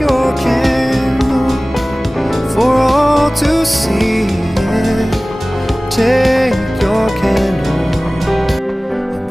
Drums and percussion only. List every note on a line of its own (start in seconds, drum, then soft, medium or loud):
0.09 kick loud
0.09 closed hi-hat medium
0.37 closed hi-hat medium
0.64 kick loud
0.64 snare loud
0.64 closed hi-hat medium
0.64 tambourine medium
0.92 closed hi-hat medium
1.21 kick loud
1.21 closed hi-hat medium
1.49 closed hi-hat medium
1.76 kick medium
1.76 snare loud
1.76 closed hi-hat medium
1.76 tambourine medium
2.05 kick medium
2.05 closed hi-hat medium
2.05 floor tom medium
2.33 closed hi-hat medium
2.61 closed hi-hat medium
2.88 kick loud
2.88 snare loud
2.88 closed hi-hat medium
2.88 tambourine medium
3.17 closed hi-hat medium
3.45 kick loud
3.45 closed hi-hat medium
3.73 closed hi-hat medium
4.00 kick medium
4.00 snare medium
4.00 closed hi-hat medium
4.00 tambourine medium
4.15 closed hi-hat soft
4.29 closed hi-hat medium
4.29 floor tom medium
4.57 kick loud
4.57 closed hi-hat loud
4.84 closed hi-hat medium
5.12 kick loud
5.12 snare loud
5.12 closed hi-hat medium
5.12 tambourine medium
5.41 closed hi-hat medium
5.69 kick loud
5.69 closed hi-hat medium
5.98 closed hi-hat medium
6.25 kick medium
6.25 snare medium
6.25 closed hi-hat medium
6.25 tambourine medium
6.53 closed hi-hat medium
6.53 floor tom medium
6.81 kick loud
6.81 closed hi-hat medium
6.94 closed hi-hat soft
7.09 closed hi-hat medium
7.37 kick loud
7.37 snare loud
7.37 closed hi-hat medium
7.37 tambourine medium
7.65 closed hi-hat medium
7.93 kick loud
7.93 closed hi-hat medium
8.21 closed hi-hat medium
8.49 kick medium
8.49 snare soft
8.49 tambourine loud